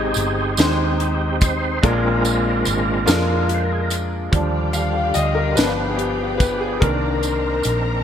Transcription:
Already playing: fingered electric bass G#1, grand piano C3 G#3 D#4 G4 C5, tonewheel organ C4 D#4 G4 G#4
0.14 fingered electric bass G1, closed hi-hat, tambourine
0.57 fingered electric bass D#2, grand piano G#3 D#4 G4 C5, tonewheel organ C4 D#4 G4, snare, closed hi-hat, tambourine
1.00 closed hi-hat
1.40 tonewheel organ C5, kick, closed hi-hat, tambourine
1.82 fingered electric bass A#1, grand piano A#2 G#3 D4 F4 A#4, tonewheel organ G#3 C4 D4 F4 A#4, kick, closed hi-hat
2.25 closed hi-hat, tambourine
2.65 fingered electric bass G#1, closed hi-hat, tambourine
3.06 fingered electric bass F2, grand piano G#3 D4 F4 A#4, tonewheel organ G#3 C4 D4, snare, closed hi-hat, tambourine
3.49 closed hi-hat
3.54 tonewheel organ C5
3.64 tonewheel organ A#4
3.72 tonewheel organ G#4
3.81 tonewheel organ A#4
3.90 closed hi-hat, tambourine
4.31 fingered electric bass D#2, tonewheel organ D3 G3 D4 F4, grand piano F3 G3 D4, string section G4 D5 F5 G5, kick, closed hi-hat
4.73 grand piano F5, closed hi-hat, tambourine
5.14 fingered electric bass D2, grand piano D#5, closed hi-hat, tambourine
5.35 grand piano A#4
5.55 fingered electric bass G1, grand piano F3 B3 D4 B4, tonewheel organ F3 B3 G4, string section B4 D5 G5, snare, closed hi-hat, tambourine
5.89 grand piano G#4
5.97 grand piano G4, closed hi-hat
6.38 grand piano B4, kick, closed hi-hat, tambourine
6.55 grand piano G4
6.60 grand piano G#4
6.80 fingered electric bass C2, grand piano D#3 A#3 D4 A#4, tonewheel organ D#3 C4 A#4, string section A#4 C5 A#5, kick, closed hi-hat
7.23 closed hi-hat, tambourine
7.63 fingered electric bass A#1, closed hi-hat, tambourine

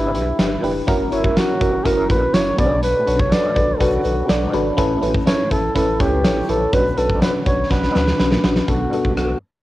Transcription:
Already playing: sub bass G1, fm electric piano G2 D4 E4 G4 B4, flugelhorn E4
0.14 sub bass B1, fm electric piano D4 E4 G4 B4, closed hi-hat
0.39 sub bass G1, fm electric piano D4 E4 G4 B4, snare, closed hi-hat, tambourine
0.62 sub bass F1, fm electric piano D4 E4 G4 B4, open hi-hat
0.87 sub bass F#1, fm electric piano C#4 E4 F#4 A#4, kick, closed hi-hat
1.11 sub bass F#1, fm electric piano C#4 E4 F#4 C#5, flugelhorn E4, closed hi-hat
1.24 kick
1.36 fm electric piano C#4 E4 F#4 A#4, flugelhorn F#4, snare, closed hi-hat, tambourine
1.60 sub bass F#1, fm electric piano C#4 E4 F#4 A#4, kick, closed hi-hat
1.84 sub bass F#1, fm electric piano C#4 E4 F#4 A#4, flugelhorn A#4, kick, closed hi-hat
2.09 sub bass A#1, fm electric piano C#4 E4 F#4 A#4, flugelhorn B4, kick, closed hi-hat
2.33 sub bass F#1, fm electric piano C#4 E4 F#4 C#5, flugelhorn C#5, snare, closed hi-hat, tambourine
2.57 sub bass B1, fm electric piano B2 C#4 F#4 A4 B4, flugelhorn D5, kick, closed hi-hat
2.63 fm electric piano D4
2.83 flugelhorn B4, closed hi-hat
3.07 sub bass B1, fm electric piano D4 F#4 A4 C#5, closed hi-hat
3.19 flugelhorn C#5, kick
3.31 fm electric piano D4 F#4 A4 B4, flugelhorn D5, snare, closed hi-hat, tambourine
3.55 sub bass B1, fm electric piano D4 F#4 A4 B4, kick, closed hi-hat
3.80 sub bass B1, fm electric piano D4 F#4 A4 B4, flugelhorn F#4, kick, closed hi-hat
4.04 sub bass B1, fm electric piano D4 F#4 A4 B4, closed hi-hat
4.28 sub bass B1, fm electric piano D4 F#4 A4 D5, snare, closed hi-hat, tambourine
4.53 sub bass G#1, fm electric piano D4 F#4 A4 B4, closed hi-hat
4.77 sub bass A1, fm electric piano A2 C#4 E4 A4 B4, kick, closed hi-hat
5.02 sub bass A1, fm electric piano C#4 E4 A4 B4, closed hi-hat
5.15 kick
5.26 fm electric piano C#4 E4 A4 B4, flugelhorn C#5, snare, closed hi-hat, tambourine
5.51 sub bass A1, fm electric piano C#4 E4 A4 B4, flugelhorn A4, kick, closed hi-hat
5.75 sub bass A1, fm electric piano C#4 E4 A4 B4, flugelhorn A4, kick, closed hi-hat
5.99 sub bass C#2, fm electric piano C#4 E4 A4 C#5, flugelhorn G4, kick, closed hi-hat
6.24 sub bass A1, fm electric piano C#4 E4 A4 C#5, snare, closed hi-hat, tambourine
6.48 sub bass A#1, fm electric piano C#4 E4 A4 B4, flugelhorn A4, closed hi-hat
6.73 sub bass B1, fm electric piano B2 C#4 D4 F#4 B4, flugelhorn B4, kick, closed hi-hat
6.97 sub bass B1, fm electric piano C#4 D4 F#4 B4, flugelhorn A4, closed hi-hat
7.10 kick
7.21 fm electric piano C#4 D4 F#4 B4, flugelhorn B4, snare, closed hi-hat, tambourine
7.46 sub bass B1, fm electric piano C#4 D4 F#4 B4, flugelhorn C#5, kick, closed hi-hat
7.70 sub bass B1, fm electric piano C#4 D4 F#4 B4, flugelhorn B4, kick, snare
7.83 snare
7.95 sub bass D2, fm electric piano C#4 D4 F#4 B4, snare
8.07 snare
8.19 sub bass B1, fm electric piano C#4 D4 F#4 B4, snare
8.32 snare
8.44 sub bass A#1, fm electric piano C#4 D4 F#4 B4, snare
8.56 snare
8.68 sub bass B1, fm electric piano B2 B3 D4 F#4 A4, flugelhorn F#4, kick, closed hi-hat
8.93 fm electric piano B3 D4 F#4 A4, closed hi-hat
9.05 sub bass B1, kick
9.16 sub bass B1, fm electric piano B3 D4 F#4 A4, flugelhorn F#4, cross-stick, closed hi-hat

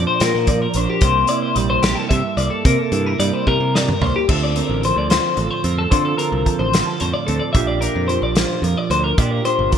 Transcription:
Already playing: clean electric guitar A#2 F3 D4 F4
0.07 clean electric guitar C5
0.20 picked electric bass A#2, clean electric guitar A#4, snare, closed hi-hat
0.35 picked electric bass A#2
0.47 clean electric guitar F3 D5, kick, closed hi-hat
0.62 clean electric guitar A#4
0.74 picked electric bass A#1, clean electric guitar D4 C5, closed hi-hat
0.90 clean electric guitar G4
1.01 picked electric bass C2, clean electric guitar C3 A#3 C5, kick, closed hi-hat
1.27 clean electric guitar E4 D5, closed hi-hat
1.42 clean electric guitar C5
1.56 picked electric bass A#1, clean electric guitar G3 D5, closed hi-hat
1.70 clean electric guitar C5
1.83 picked electric bass A#1, clean electric guitar G4, snare, closed hi-hat
1.95 clean electric guitar A4
2.09 clean electric guitar G2 E5, picked electric bass C3, kick, closed hi-hat
2.37 picked electric bass C2, clean electric guitar A#3 D5, closed hi-hat
2.50 clean electric guitar A4
2.65 picked electric bass C3, clean electric guitar C3 A#3 A#4, kick, closed hi-hat
2.79 clean electric guitar A4
2.92 picked electric bass G2, clean electric guitar E4, closed hi-hat
3.06 clean electric guitar A#4
3.19 picked electric bass G2, clean electric guitar G3 D5, closed hi-hat
3.33 clean electric guitar C5
3.47 picked electric bass C3, clean electric guitar A#4, kick
3.60 picked electric bass C3
3.74 clean electric guitar G2 D5, snare
3.89 clean electric guitar A#4, mid tom
4.01 picked electric bass C2, clean electric guitar A#3 C5, floor tom
4.16 clean electric guitar G4
4.28 picked electric bass D2, clean electric guitar D3 C4 F4 A4 E5, kick, crash
4.43 clean electric guitar D5
4.56 clean electric guitar C4 A#4, closed hi-hat
4.69 picked electric bass A1
4.83 clean electric guitar F3 C5, closed hi-hat
4.96 picked electric bass D2, clean electric guitar D5
5.10 clean electric guitar F4 C5, snare, closed hi-hat
5.37 picked electric bass A1, clean electric guitar A2 A4, closed hi-hat
5.51 clean electric guitar C5
5.64 picked electric bass F2, clean electric guitar C4 A#4, closed hi-hat
5.78 clean electric guitar A4
5.91 clean electric guitar D3 C4 F4 A4 C5, picked electric bass D3, kick, closed hi-hat
6.05 clean electric guitar A4
6.18 clean electric guitar C4 A#4, closed hi-hat
6.32 picked electric bass C2
6.45 clean electric guitar F3 A4, kick, closed hi-hat
6.59 picked electric bass A1, clean electric guitar C5
6.73 clean electric guitar F4, snare, closed hi-hat
6.86 clean electric guitar A4
7.00 picked electric bass F2, clean electric guitar A2 C5, closed hi-hat
7.14 clean electric guitar D5
7.27 picked electric bass D2, clean electric guitar C4 A4, closed hi-hat
7.40 clean electric guitar D5
7.53 picked electric bass A#1, clean electric guitar A#2 D4 F4 G4 E5, kick, closed hi-hat
7.67 clean electric guitar D5
7.81 clean electric guitar D4 A#4, closed hi-hat
7.96 picked electric bass F2
8.08 clean electric guitar F3 C5, closed hi-hat
8.22 picked electric bass A#1, clean electric guitar D5
8.35 clean electric guitar F4 C5, snare, closed hi-hat
8.62 picked electric bass F2, clean electric guitar F3 A#4, closed hi-hat
8.77 clean electric guitar D5
8.90 picked electric bass D2, clean electric guitar D4 C5, closed hi-hat
9.04 clean electric guitar A#4
9.18 picked electric bass A#2, clean electric guitar A#2 D4 F4 G4 D5, kick, closed hi-hat
9.31 clean electric guitar A#4
9.45 clean electric guitar D4 C5, closed hi-hat
9.59 picked electric bass G1
9.72 clean electric guitar F3 A#4, kick, closed hi-hat

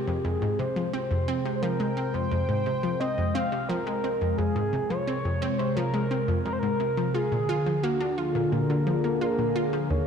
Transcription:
Already playing: analog synth pad C3 G#3 F4 C5, soft synth lead G4
0.07 synth arpeggio sound F2
0.24 synth arpeggio sound F2, soft synth lead G#4, analog synth pad G5
0.42 synth arpeggio sound G#2
0.59 synth arpeggio sound C3, soft synth lead C5
0.76 synth arpeggio sound F3
0.93 synth arpeggio sound C4, soft synth lead C5
1.11 synth arpeggio sound F2
1.28 synth arpeggio sound C4
1.45 synth arpeggio sound C3
1.55 soft synth lead C5
1.62 synth arpeggio sound F3, soft synth lead A#4
1.80 synth arpeggio sound G#3
1.97 synth arpeggio sound C4
2.14 synth arpeggio sound F2, soft synth lead C5
2.32 synth arpeggio sound F2
2.49 synth arpeggio sound G#2
2.66 synth arpeggio sound C3
2.83 synth arpeggio sound F3
3.00 synth arpeggio sound C4, soft synth lead D#5
3.18 synth arpeggio sound F2
3.34 synth arpeggio sound C4, soft synth lead F5
3.52 synth arpeggio sound C3
3.69 synth arpeggio sound F3, soft synth lead A#4
3.87 synth arpeggio sound G#3
4.04 synth arpeggio sound C4
4.21 synth arpeggio sound F2
4.38 synth arpeggio sound F2, soft synth lead G#4
4.56 synth arpeggio sound G#2
4.73 synth arpeggio sound C3
4.89 synth arpeggio sound F3, soft synth lead C#5
5.07 synth arpeggio sound C4
5.25 synth arpeggio sound F2
5.42 synth arpeggio sound C4
5.58 synth arpeggio sound C3, soft synth lead C5
5.76 synth arpeggio sound F3, soft synth lead A#4
5.94 synth arpeggio sound G#3
6.11 synth arpeggio sound C4
6.28 synth arpeggio sound F2
6.45 synth arpeggio sound F2, soft synth lead A#4
6.53 soft synth lead C5
6.59 synth arpeggio sound G#2, soft synth lead A#4
6.80 synth arpeggio sound C3
6.97 synth arpeggio sound F3
7.14 analog synth pad D3, synth arpeggio sound F4, soft synth lead G#4
7.32 synth arpeggio sound A#2
7.49 synth arpeggio sound F4
7.66 synth arpeggio sound F3
7.83 synth arpeggio sound A#3, soft synth lead F#4
7.89 analog synth pad A#3
7.96 analog synth pad F4
8.00 synth arpeggio sound D4
8.18 soft synth lead F4, synth arpeggio sound F4
8.35 synth arpeggio sound A#2, analog synth pad G#4
8.52 synth arpeggio sound A#2, soft synth lead A#4
8.70 synth arpeggio sound D3
8.87 synth arpeggio sound F3
9.04 synth arpeggio sound A#3
9.21 synth arpeggio sound F4, soft synth lead A#4
9.39 synth arpeggio sound A#2
9.56 synth arpeggio sound F4
9.73 synth arpeggio sound F3
9.90 synth arpeggio sound D#2, analog synth pad A#2, soft synth lead C#5

